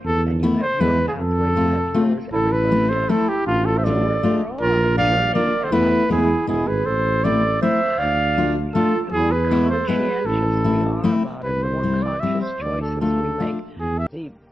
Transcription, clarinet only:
2.33 2.53 E4 medium
2.53 2.92 E4 medium
2.91 3.12 A4 medium
3.10 3.29 E4 medium
3.29 3.46 E4 medium
3.47 3.67 D4 medium
3.66 3.80 F4 medium
3.78 3.87 C5 medium
3.86 4.42 A4 medium
4.60 4.95 F4 medium
4.97 5.33 D5 medium
5.35 5.66 A#4 medium
5.65 5.73 A4 medium
5.72 6.09 E4 medium
6.10 6.45 E4 medium
6.48 6.69 E4 medium
6.67 6.88 G#4 medium
6.86 7.23 A4 medium
7.23 7.61 A4 medium
7.62 8.01 C5 medium
7.99 8.56 D5 medium
8.77 9.02 F4 medium
9.14 9.35 E4 medium
9.34 9.70 G#4 medium
9.71 9.90 A4 medium
9.89 10.29 G#4 medium
10.28 11.05 E4 medium

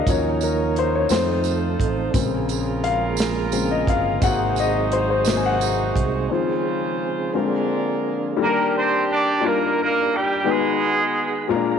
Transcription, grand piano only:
0.07 1.07 F3 medium
0.07 1.07 F#3 soft
0.07 1.07 C#4 medium
0.07 0.40 C#5 medium
0.44 0.78 A#4 medium
0.79 0.95 C5 medium
0.96 1.12 C#5 medium
1.09 2.10 D#3 soft
1.09 2.10 A3 soft
1.09 2.10 C4 medium
1.09 1.76 C5 medium
2.14 2.60 C#3 medium
2.14 2.60 G#3 soft
2.14 2.61 C4 medium
2.84 3.73 F5 medium
3.52 3.84 C#3 soft
3.52 3.84 G#3 soft
3.52 3.84 C4 soft
3.71 3.88 D#5 medium
3.89 4.21 F5 loud
4.22 5.25 C3 medium
4.22 5.26 F#3 soft
4.22 5.26 A#3 medium
4.22 4.58 F#5 medium
4.60 4.91 D#5 medium
4.93 4.98 C5 medium
5.10 5.38 C5 medium
5.26 5.57 C3 soft
5.26 5.58 F#3 soft
5.26 5.58 A#3 medium
5.37 5.44 G#5 medium
5.46 6.45 F#5 medium
6.30 7.30 D#3 soft
6.30 7.31 F3 medium
6.30 7.31 C4 medium
7.34 8.34 D3 medium
7.34 8.34 G#3 medium
7.34 8.35 C4 medium
8.36 9.38 D#3 medium
8.36 9.04 G3 medium
8.36 9.04 A#3 medium
8.36 9.04 D4 medium
8.36 9.05 G4 medium
8.36 8.45 A4 medium
8.45 9.08 A#4 medium
9.40 10.08 G3 medium
9.40 10.08 A#3 medium
9.40 10.08 D4 medium
9.40 10.09 D#4 medium
9.40 10.09 F4 medium
10.44 11.45 D#3 medium
10.44 11.12 G#3 medium
10.44 11.12 B3 medium
10.44 11.12 D#4 medium
10.44 11.12 F#4 medium
10.44 11.13 B4 medium
11.48 11.79 A#2 medium
11.48 11.79 G#3 medium
11.48 11.79 A#3 medium
11.48 11.56 C4 medium
11.48 11.79 F4 medium
11.48 11.79 A#4 loud
11.55 11.79 D4 medium

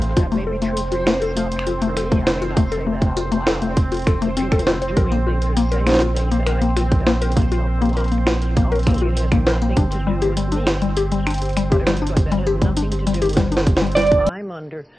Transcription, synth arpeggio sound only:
0.17 0.22 F4 medium
0.32 0.37 A3 loud
0.47 0.52 A4 loud
0.62 0.75 A3 medium
0.92 0.97 F4 medium
1.07 1.12 A3 loud
1.22 1.27 A4 loud
1.37 1.50 A3 medium
1.67 1.72 F4 medium
1.82 1.87 A3 loud
1.97 2.02 A4 loud
2.12 2.25 A3 medium
2.42 2.47 F4 medium
2.57 2.62 A3 loud
2.72 2.77 A4 loud
2.87 3.00 A3 medium
3.17 3.22 F4 medium
3.32 3.37 A3 loud
3.47 3.52 A4 loud
3.62 3.75 A3 medium
3.92 3.97 F4 medium
4.07 4.16 A4 medium
4.22 4.31 A3 loud
4.37 4.42 C4 medium
4.52 4.61 A4 loud
4.67 4.80 F4 medium
4.82 4.87 C5 medium
4.97 5.02 A#4 loud
5.12 5.25 A#3 medium
5.27 5.32 F4 medium
5.57 5.62 A#3 loud
5.72 5.77 A#4 loud
5.87 6.00 A#3 medium
6.02 6.07 F4 medium
6.32 6.37 A#3 loud
6.47 6.52 A#4 loud
6.62 6.75 A#3 medium
6.77 6.82 F4 medium
7.07 7.12 A#3 loud
7.22 7.27 A#4 loud
7.37 7.50 A#3 medium
7.52 7.57 F4 medium
7.82 7.87 A#3 loud
7.97 8.02 A#4 loud
8.12 8.25 A#3 medium
8.27 8.32 F4 medium
8.57 8.62 A#3 loud
8.72 8.77 A#4 loud
8.87 9.00 A#3 medium
9.02 9.07 F4 medium
9.32 9.37 A#3 loud
9.47 9.52 A#4 loud
9.62 9.75 A#3 medium
9.77 9.82 D4 medium
10.07 10.12 G3 loud
10.22 10.27 G4 loud
10.37 10.50 G3 medium
10.52 10.57 D4 medium
10.82 10.87 G3 loud
10.97 11.02 G4 loud
11.12 11.25 G3 medium
11.27 11.32 D4 medium
11.57 11.62 G3 loud
11.72 11.77 G4 loud
11.87 12.00 G3 medium
12.02 12.07 D4 medium
12.32 12.37 G3 loud
12.47 12.52 G4 loud
12.62 12.75 G3 medium
12.77 12.82 D4 medium
13.07 13.12 G3 loud
13.22 13.27 G4 loud
13.37 13.50 G3 medium
13.52 13.57 D4 medium
13.82 13.87 G3 medium
13.97 14.10 G3 medium
14.12 14.21 D4 medium

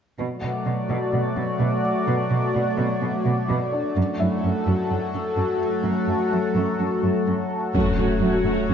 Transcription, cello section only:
0.18 0.26 B2 soft
0.42 0.50 B2 soft
0.66 0.74 B2 soft
0.89 0.97 B2 soft
1.13 1.21 B2 soft
1.36 1.44 B2 soft
1.60 1.68 B2 soft
2.07 2.15 B2 soft
2.31 2.39 B2 soft
2.55 2.63 B2 soft
2.78 2.86 B2 medium
3.02 3.10 B2 soft
3.26 3.34 B2 soft
3.49 3.57 B2 medium
3.96 4.04 F#2 medium
4.20 4.28 F#2 soft
4.44 4.52 F#2 soft
4.66 4.74 F#2 medium
4.90 4.98 F#2 soft
5.14 5.22 F#2 soft
5.37 5.45 F#2 medium
5.84 5.92 F#2 medium
6.08 6.16 F#2 soft
6.32 6.40 F#2 soft
6.55 6.63 F#2 medium
6.79 6.87 F#2 soft
7.03 7.11 F#2 soft
7.26 7.34 F#2 soft
7.74 7.82 F#2 soft
7.98 8.06 F#2 soft
8.21 8.29 F#2 soft
8.45 8.53 F#2 soft
8.69 8.73 F#2 soft

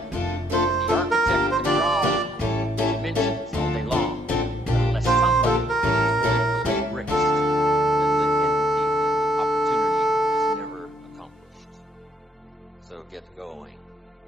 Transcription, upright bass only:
0.12 1.03 F1 medium
1.26 2.17 G1 medium
2.39 3.30 A1 medium
3.53 3.83 D2 medium
3.91 4.23 G1 medium
4.29 4.61 A1 medium
4.66 5.59 A#1 medium
5.83 6.15 A1 medium
6.24 6.59 A#1 medium
6.65 7.02 C#2 medium
7.08 11.14 D2 medium

